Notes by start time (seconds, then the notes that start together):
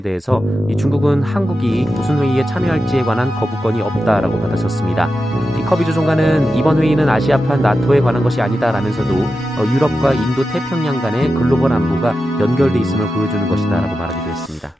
0.30 G#1 G#2 G#3 B3 F#4 A#4 F#5 G#5 D#6
1.47 A#1
1.68 A#1
2.59 B1
3.93 A1 A2 A3 C#4 G#4 B4 E5 C#6
5.11 B1
5.31 B1
6.02 F#4 D#5
6.23 C#2 E4 C#5
6.47 C#4 A4
6.67 C2 C3 C4 D4 E4 B4
7.57 B1 B2 B3 C#4 D#4 F#5 A#5 D#6
7.61 A#4
8.74 C#2
8.95 C#2
9.86 D#2
11.21 E2 E3 B3 C#4 F#4 E5 G#5 C#6
11.25 G#4
12.38 F#2
12.59 F#2
13.04 B5
13.50 G#2